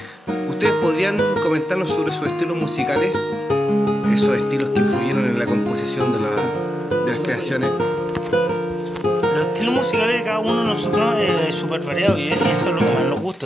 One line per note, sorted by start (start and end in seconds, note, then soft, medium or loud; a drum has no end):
0.27 0.62 F#3 medium
0.27 0.63 A#3 medium
0.27 0.63 D#4 medium
0.27 0.64 A#4 medium
0.63 2.05 D#3 medium
0.63 1.18 A#4 loud
0.82 1.17 A#3 medium
1.18 1.87 A#3 medium
1.18 1.35 B4 loud
1.36 2.25 A#4 medium
1.89 2.05 A#3 medium
1.89 2.08 G#4 medium
2.07 3.48 D#3 medium
2.07 2.25 F#4 medium
2.25 2.60 A#3 medium
2.25 2.60 F4 medium
2.61 3.31 A#3 medium
2.61 2.78 F4 medium
2.78 3.32 F#4 medium
2.96 3.13 A#4 loud
3.14 3.50 A#4 loud
3.32 3.48 A#3 medium
3.50 4.91 C#3 medium
3.50 3.86 G#4 loud
3.68 4.03 G#3 medium
3.87 4.21 G#4 medium
4.03 4.74 G#3 medium
4.03 4.58 A#4 loud
4.22 4.92 G#4 medium
4.41 4.92 D#4 soft
4.75 4.91 G#3 medium
4.75 5.30 G4 medium
4.92 6.01 C#3 medium
4.92 5.12 F4 medium
5.12 5.47 G#3 medium
5.12 5.46 D#4 medium
5.47 6.35 G#3 medium
5.47 5.65 D#4 medium
5.66 6.19 F4 medium
5.83 5.99 G#4 medium
6.00 6.19 C3 medium
6.00 6.37 G#4 medium
6.20 6.36 C#3 medium
6.36 7.80 D3 medium
6.36 6.91 A#4 loud
6.54 6.90 F3 medium
6.90 7.62 F3 medium
6.90 7.08 B4 medium
7.08 7.62 A#4 medium
7.62 7.97 F3 medium
7.62 7.79 G#4 medium
7.80 9.22 D3 medium
7.80 8.32 A#4 medium
7.97 8.33 F3 medium
8.16 9.59 F4 soft
8.33 9.04 F3 medium
8.33 8.49 B4 loud
8.49 9.04 A#4 medium
9.04 9.40 F3 medium
9.04 9.23 G#4 medium
9.22 10.64 D3 medium
9.22 9.75 A#4 medium
9.40 9.76 F3 medium
9.59 9.67 D4 soft
9.67 10.12 F4 soft
9.76 10.47 F3 medium
9.76 9.93 B4 loud
9.94 10.48 A#4 loud
10.13 10.66 F4 soft
10.31 10.96 D4 soft
10.47 10.82 F3 medium
10.47 10.92 G#4 medium
10.65 12.06 D3 medium
10.65 10.93 F#4 medium
10.83 11.18 F3 medium
10.93 11.27 G#4 medium
11.19 11.90 F3 medium
11.28 11.37 G#4 medium
11.37 12.09 A#4 medium
11.55 12.30 D4 soft
11.91 12.29 F3 medium
12.08 muted nylon-string guitar stroke medium
12.30 12.34 D3 medium
12.30 12.34 F3 medium
12.30 12.34 A#3 medium
12.30 12.35 D4 medium
12.30 12.35 A#4 medium
12.35 12.38 D3 medium
12.35 12.38 F3 medium
12.35 12.39 A#3 medium
12.35 12.39 D4 medium
12.35 12.40 A#4 medium
12.39 12.43 D3 medium
12.39 12.43 F3 medium
12.39 12.43 A#3 medium
12.39 12.43 D4 medium
12.39 12.43 A#4 medium
12.44 12.61 A#2 medium
12.44 12.62 D3 medium
12.44 12.62 F3 medium
12.44 12.61 A#3 medium
12.44 12.61 D4 medium
12.44 12.60 A#4 loud
12.61 12.79 F3 soft
12.61 12.80 A#3 medium
12.61 12.79 D4 medium
12.61 12.79 A#4 medium
12.79 12.97 A#2 medium
12.79 12.97 D3 medium
12.79 12.98 F3 medium
12.79 12.97 A#3 loud
12.79 12.96 D4 medium
12.79 12.96 A#4 medium
12.97 13.15 F3 soft
12.97 13.15 A#3 medium
12.97 13.15 D4 medium
12.97 13.15 A#4 medium
13.16 muted nylon-string guitar stroke medium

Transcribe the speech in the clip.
¿Ustedes podrían comentarnos sobre sus estilos musicales? Esos estilos que influyeron en la composición de, la- de las creaciones. Los estilos musicales de cada uno de nosotros es súper variado y eso es lo que más nos gusta.